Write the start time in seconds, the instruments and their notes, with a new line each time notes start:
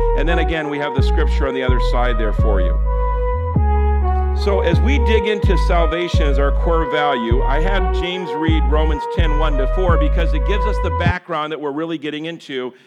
Already playing: 808-style bass D#1, violin section A#4 A#5
0.28 808-style bass A#1, violin section F#4 F#5
0.63 violin section G#4 G#5
0.75 violin section A#4 A#5
0.98 808-style bass A#1, violin section G#4 G#5
1.22 violin section A#4 A#5
1.68 808-style bass E1, violin section B4 B5
2.04 violin section D#5 D#6
2.39 808-style bass G#1, violin section C#5 C#6
2.86 violin section B4 B5
3.32 808-style bass E2
3.56 808-style bass C#2, violin section G#4 G#5
4.03 violin section F#4 F#5
4.38 violin section G#4 G#5
4.50 violin section A#4 A#5
4.73 808-style bass C#2, violin section G#4 G#5
4.96 violin section A#4 A#5
5.43 808-style bass G#1, violin section B4 B5
5.79 violin section D#5 D#6
6.14 808-style bass G#1, violin section C#5 C#6
6.61 violin section B4 B5
7.31 808-style bass D#1, violin section A#4 A#5
7.78 808-style bass A#1, violin section F#4 F#5
8.13 violin section G#4 G#5
8.25 violin section A#4 A#5
8.48 808-style bass A#1, violin section G#4 G#5
8.72 violin section A#4 A#5
9.18 808-style bass E1, violin section B4 B5
9.54 violin section D#5 D#6
9.89 808-style bass G#1, violin section C#5 C#6
10.35 violin section B4 B5
10.82 808-style bass E2
11.06 808-style bass C#2, violin section G#4 G#5